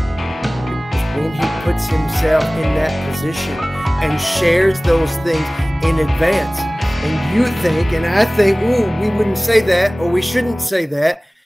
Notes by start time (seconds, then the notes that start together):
Already playing: E1 E2 B2 E3 G#3 B3 G#4 E5
0.18 E2 B2 D#3 E3
0.42 B1 E2 B2 G#3, snare, open hi-hat
0.67 E2 B2 G#4
0.92 A1 A2 E3 A3, kick, open hi-hat
1.16 A2 E3 G#4
1.39 A1 A2 E3 A3 C#4 G5 G#5, open hi-hat
1.43 snare
1.65 A1 A2 E3 G#4, kick
1.89 A1 A2 E3 C#4, kick, open hi-hat
2.13 A2 E3 A3 F#5, kick
2.28 E5
2.38 A1 A2 E3 A3 E5, snare, open hi-hat
2.51 E5
2.63 F#1 F#2 C#3 F#3 C#5 E5, kick
2.87 F#1 F#2 C#3 F#3, open hi-hat
3.13 F#2 C#3 F#4
3.35 F#1 F#2 C#3 F#3 C#4, open hi-hat
3.59 F#1 F#2 C#3 F#4 D#6 E6
3.75 C#6
3.85 F#1 F#2 C#3 C#4 B5, kick, open hi-hat
3.98 G#5
4.10 F#2 C#3 E3 F#3 F#5
4.24 E5
4.35 F#1 F#2 C#3 A3 C#5, open hi-hat
4.60 F#2 C#3 F#4
4.84 C#2 C#3 E3 G#3, kick, open hi-hat
5.09 C#3 E3 E4
5.33 C#2 C#3 E3 G#3 C#4, open hi-hat
5.58 C#2 C#3 E3 E4, kick
5.83 C#2 C#3 E3 C#4 C#6, kick, open hi-hat
6.08 C#3 E3 G#3, kick
6.32 C#2 C#3 E3 G#3 G#5, open hi-hat
6.57 C#3 E3 E4 G#5
6.79 E1 E2 B2 E3 G#3, kick, crash
6.83 B3 E4 G#4
7.57 snare
7.69 snare
7.81 kick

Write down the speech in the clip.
because when he puts himself in that position and shares those things in advance, and you think, and I think, ooh, we wouldn't say that, or we shouldn't say that,